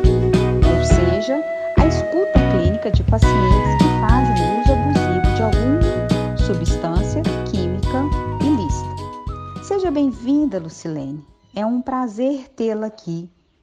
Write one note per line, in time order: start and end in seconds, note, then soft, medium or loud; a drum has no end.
0.00 0.28 A#1 loud
0.00 0.20 F#4 medium
0.04 0.24 B3 medium
0.04 0.24 D#4 medium
0.04 0.24 G#4 medium
0.04 kick medium
0.04 closed hi-hat medium
0.04 tambourine soft
0.21 0.60 F#4 medium
0.33 0.57 B1 loud
0.33 0.53 B3 medium
0.33 0.48 D#4 medium
0.33 0.53 D#4 medium
0.33 0.48 F#4 medium
0.33 0.53 G#4 medium
0.33 0.49 B4 medium
0.33 0.49 D#5 medium
0.33 snare loud
0.33 closed hi-hat medium
0.33 tambourine loud
0.62 0.86 D#1 medium
0.62 0.81 B3 medium
0.62 0.74 D#4 medium
0.62 0.82 D#4 medium
0.62 0.74 F#4 medium
0.62 0.82 F#4 medium
0.62 0.74 B4 medium
0.62 0.74 D#5 medium
0.62 1.75 E5 medium
0.62 kick medium
0.62 open hi-hat medium
0.62 tambourine medium
0.90 1.11 E1 medium
0.90 1.10 G#3 loud
0.90 1.10 B3 loud
0.90 1.10 E4 medium
0.90 1.10 F#4 loud
0.90 1.11 F#4 loud
0.90 1.11 G#4 loud
0.90 1.11 E5 loud
0.90 kick loud
0.90 snare loud
0.90 crash medium
1.77 1.98 E1 medium
1.77 1.97 G#3 medium
1.77 1.97 B3 medium
1.77 1.97 E4 medium
1.77 1.98 F#4 medium
1.77 1.97 G#4 medium
1.77 1.98 G#4 medium
1.77 2.91 D#5 medium
1.77 1.98 E5 medium
1.77 kick loud
1.77 snare loud
2.35 2.55 B1 loud
2.35 2.55 B3 loud
2.35 2.55 C#4 medium
2.35 2.56 C#4 medium
2.35 2.55 F#4 loud
2.35 2.56 F#4 loud
2.35 2.55 B4 medium
2.35 2.55 D#5 loud
2.35 kick medium
2.35 snare loud
2.35 crash medium
2.65 mid tom medium
2.94 floor tom medium
3.08 floor tom medium
3.22 3.58 B1 loud
3.22 3.41 B3 medium
3.22 3.41 D#4 medium
3.22 3.41 F#4 loud
3.22 3.69 B5 loud
3.22 3.63 B6 loud
3.22 kick loud
3.22 crash medium
3.22 tambourine medium
3.51 3.70 B3 medium
3.51 3.70 D#4 medium
3.51 3.70 G#4 loud
3.51 kick medium
3.51 closed hi-hat medium
3.51 tambourine medium
3.65 3.77 C#2 medium
3.65 4.09 A#5 loud
3.65 4.09 A#6 medium
3.79 4.03 B1 medium
3.79 3.99 B3 medium
3.79 3.95 D#4 medium
3.79 3.99 D#4 medium
3.79 3.95 F#4 medium
3.79 3.99 F#4 medium
3.79 3.95 B4 medium
3.79 3.95 D#5 loud
3.79 snare loud
3.79 closed hi-hat loud
3.79 tambourine loud
4.08 4.44 B1 medium
4.08 4.28 B3 medium
4.08 4.28 D#4 medium
4.08 4.28 F#4 medium
4.08 4.90 G#5 loud
4.08 4.84 G#6 medium
4.08 kick medium
4.08 closed hi-hat medium
4.08 tambourine soft
4.24 snare soft
4.36 4.57 B3 medium
4.36 4.57 D#4 medium
4.36 4.57 G#4 medium
4.36 closed hi-hat medium
4.36 tambourine medium
4.66 4.78 E1 loud
4.66 4.85 B3 medium
4.66 4.86 D#4 medium
4.66 4.86 G#4 medium
4.66 kick medium
4.66 closed hi-hat medium
4.66 tambourine soft
4.81 5.16 F#1 medium
4.89 4.97 G#5 medium
4.89 4.96 G#6 medium
4.95 5.14 B3 medium
4.95 5.10 D#4 medium
4.95 5.15 D#4 medium
4.95 5.10 F#4 medium
4.95 5.15 F#4 loud
4.95 5.10 B4 medium
4.95 5.10 D#5 medium
4.95 5.55 F#5 medium
4.95 5.53 F#6 medium
4.95 snare loud
4.95 closed hi-hat medium
4.95 tambourine medium
5.23 5.47 G1 medium
5.23 5.42 B3 medium
5.23 5.42 D#4 medium
5.23 5.35 D#4 medium
5.23 5.43 F#4 medium
5.23 5.35 F#4 medium
5.23 5.36 B4 medium
5.23 5.36 D#5 medium
5.23 kick medium
5.23 open hi-hat medium
5.23 tambourine medium
5.51 5.88 G#1 loud
5.51 5.71 B3 loud
5.51 5.71 D#4 medium
5.51 5.71 G#4 loud
5.51 6.39 D#5 medium
5.51 6.39 D#6 medium
5.51 kick loud
5.51 closed hi-hat medium
5.51 tambourine medium
5.81 6.01 B3 medium
5.81 6.01 D#4 medium
5.81 6.01 G#4 loud
5.81 kick medium
5.81 closed hi-hat medium
5.81 tambourine medium
5.96 6.08 A#1 medium
6.09 6.34 B1 medium
6.09 6.30 B3 medium
6.09 6.25 D#4 medium
6.09 6.30 D#4 medium
6.09 6.25 G#4 loud
6.09 6.30 G#4 medium
6.09 6.25 B4 loud
6.09 6.26 D#5 loud
6.09 snare loud
6.09 closed hi-hat loud
6.09 tambourine loud
6.39 6.75 A#1 medium
6.39 6.58 B3 medium
6.39 6.59 D#4 medium
6.39 6.59 B4 medium
6.39 kick medium
6.39 closed hi-hat medium
6.39 tambourine soft
6.54 snare soft
6.54 closed hi-hat medium
6.66 6.87 B3 medium
6.66 6.88 D#4 medium
6.66 kick medium
6.66 closed hi-hat medium
6.66 tambourine medium
6.70 6.88 G#4 loud
6.96 7.08 B1 medium
6.96 7.16 B3 medium
6.96 7.16 D#4 medium
6.96 7.17 G#4 loud
6.96 kick medium
6.96 closed hi-hat medium
6.96 tambourine soft
7.11 7.23 G#1 medium
7.24 7.49 B1 medium
7.24 7.44 B3 loud
7.24 7.40 D#4 medium
7.24 7.44 D#4 loud
7.24 7.45 F#4 loud
7.24 7.40 G#4 medium
7.24 7.40 B4 medium
7.24 7.40 D#5 medium
7.24 snare loud
7.24 closed hi-hat medium
7.24 tambourine medium
7.54 7.78 F1 medium
7.54 7.74 B3 medium
7.54 7.74 D#4 medium
7.54 7.74 G#4 loud
7.54 closed hi-hat medium
7.54 tambourine medium
7.83 8.19 F#1 loud
7.83 8.02 B3 loud
7.83 8.02 D#4 medium
7.83 8.03 F#4 loud
7.83 8.29 B5 medium
7.83 kick loud
7.83 closed hi-hat medium
7.83 tambourine medium
8.11 8.31 B3 medium
8.11 8.31 D#4 medium
8.11 8.31 F#4 medium
8.11 kick medium
8.11 closed hi-hat medium
8.11 tambourine medium
8.26 8.38 G#1 medium
8.26 8.33 B5 medium
8.32 9.01 A#5 loud
8.40 8.64 F#1 medium
8.40 8.59 B3 medium
8.40 8.55 D#4 medium
8.40 8.59 D#4 medium
8.40 8.55 F#4 medium
8.40 8.60 G#4 medium
8.40 8.56 B4 medium
8.40 8.56 D#5 medium
8.40 snare loud
8.40 closed hi-hat loud
8.40 tambourine loud
8.69 9.05 F#1 medium
8.69 8.88 B3 medium
8.69 8.88 D#4 medium
8.69 8.89 F#4 medium
8.69 kick medium
8.69 closed hi-hat medium
8.69 tambourine soft
8.84 snare soft
8.84 closed hi-hat medium
8.97 9.17 B3 medium
8.97 9.17 D#4 medium
8.97 9.17 G#4 medium
8.97 9.30 B5 medium
8.97 closed hi-hat medium
8.97 tambourine medium
9.13 closed hi-hat medium
9.27 9.41 E1 loud
9.27 9.46 B3 medium
9.27 9.46 D#4 medium
9.27 9.46 G#4 medium
9.27 9.34 E6 loud
9.27 kick medium
9.27 closed hi-hat medium
9.27 tambourine soft
9.33 9.80 D#6 loud
9.41 9.77 F#1 loud
9.55 9.74 B3 medium
9.55 9.70 D#4 medium
9.55 9.75 D#4 medium
9.55 9.75 F#4 loud
9.55 9.71 F#4 medium
9.55 9.71 B4 medium
9.55 9.71 D#5 medium
9.55 snare loud
9.55 closed hi-hat medium
9.55 tambourine medium
9.80 9.88 D#6 medium
9.84 10.08 D#1 medium
9.84 10.03 B3 medium
9.84 9.96 D#4 medium
9.84 10.04 D#4 medium
9.84 10.04 F#4 medium
9.84 9.96 F#4 medium
9.84 9.97 B4 medium
9.84 9.97 D#5 medium
9.84 10.17 C#6 loud
9.84 kick loud
9.84 open hi-hat medium
9.84 tambourine medium
10.13 10.49 E1 loud
10.13 10.32 G#3 medium
10.13 10.32 E4 medium
10.13 10.32 F#4 loud
10.13 10.26 F#4 medium
10.13 10.26 G#4 medium
10.13 10.27 B4 medium
10.13 11.88 B5 medium
10.13 kick loud
10.13 closed hi-hat medium
10.13 tambourine medium
10.42 10.61 G#3 medium
10.42 10.61 E4 medium
10.42 10.62 F#4 medium
10.42 kick medium
10.42 closed hi-hat medium
10.42 tambourine medium
10.57 10.71 F#1 medium
10.70 10.95 G#1 loud
10.70 10.90 G#3 medium
10.70 10.86 B3 medium
10.70 10.90 E4 medium
10.70 10.90 F#4 medium
10.70 10.86 F#4 medium
10.70 10.86 G#4 medium
10.70 10.86 E5 medium
10.70 snare loud
10.70 closed hi-hat medium
10.70 tambourine loud
10.99 11.24 F#1 medium
10.99 11.19 G#3 medium
10.99 11.19 E4 medium
10.99 11.17 F#4 medium
10.99 11.19 F#4 medium
10.99 11.17 G#4 medium
10.99 11.18 B4 loud
10.99 kick medium
10.99 closed hi-hat medium
10.99 tambourine soft
11.27 11.47 G#3 medium
11.27 11.48 E4 medium
11.27 11.48 G#4 loud
11.27 kick medium
11.27 snare medium
11.27 tambourine medium
11.43 11.55 G#1 medium
11.43 snare medium
11.57 11.69 E1 medium
11.57 11.76 G#3 medium
11.57 11.76 E4 medium
11.57 11.77 F#4 medium
11.57 tambourine soft
11.72 11.84 G#1 medium
11.72 snare medium
11.86 12.10 F#1 medium
11.86 12.05 G#3 loud
11.86 12.01 B3 medium
11.86 12.05 E4 medium
11.86 12.01 F#4 medium
11.86 12.06 F#4 loud
11.86 12.02 G#4 medium
11.86 12.02 E5 medium
11.86 snare medium
11.86 tambourine medium
12.15 12.27 D#1 medium
12.15 12.34 G#3 medium
12.15 12.34 E4 medium
12.15 12.34 F#4 medium
12.15 snare medium
12.15 tambourine medium
12.30 snare loud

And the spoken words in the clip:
ou seja, a escuta clínica de pacientes que fazem uso abusivo de alguma substância química ilícita. Seja bem-vinda, Lucilene. É um prazer tê-la aqui.